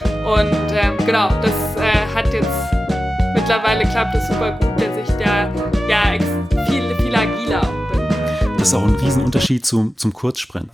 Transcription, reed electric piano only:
X:1
M:4/4
L:1/8
Q:"Swing" 1/4=127
K:F#
V:1 name="Reed electric piano"
[DGBd] [DGBd] [DGBf] [DGBd] [DGBf] [DGBd] [DGBf] [DGBd] | [CFAc] [CFAc] [CFAc] [CFAd] [CFAc] [CFAc] [CFAd] [CFAc] | [DFBd] [DFBf] [DFBd] [DFBd] [DFBc] [DFBd] [DFBf] [DFBd] | [=DEA=d] [DEAe] [DEAd] [DEAd] [DEAe] [DEAd] [DEAe] [DEAd] |
[B,DGB] [B,DGA] [B,DGB] [B,DGB] [A,CFA] [A,CFA] [A,CFc] [A,CFc] |]
V:2 name="Reed electric piano" clef=bass
G,,3 z4 z | z8 | B,,3 z4 z | A,,3 z4 z |
G,,3 z4 z |]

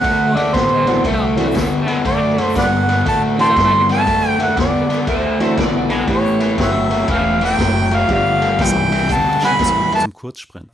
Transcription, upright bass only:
X:1
M:4/4
L:1/8
Q:"Swing" 1/4=119
K:Dmix
V:1 name="Upright bass" clef=bass
D,,2 A,,,2 C,,2 D,,2 | F,,2 G,,2 A,,2 G,,2 | F,,2 E,, z D,,2 B,,,2 | A,,,2 G,,,2 E,,,2 F,,,2 |
G,,,2 C,,2 D,,2 E,,2 |]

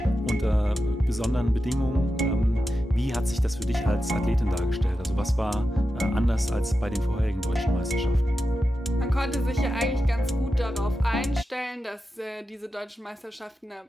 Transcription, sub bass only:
X:1
M:4/4
L:1/16
Q:1/4=126
K:Bbm
V:1 name="Sub bass" clef=bass
z2 B,,, B,,, z B,,, B,,, z3 B,,, z3 B,,, z | z2 B,,, B,,, z B,,, B,,, z3 B,,, z3 B,,, z | z2 B,,, B,,, z B,,, B,,, z3 B,,, z3 B,,, z | z2 B,,, B,,, z B,,, B,,, z3 B,,, z3 B,,, z |
z2 B,,, B,,, z B,,, B,,, z3 B,,, z3 B,,, z | z2 B,,, B,,, z B,,, B,,, z3 B,,, z3 B,,, z |]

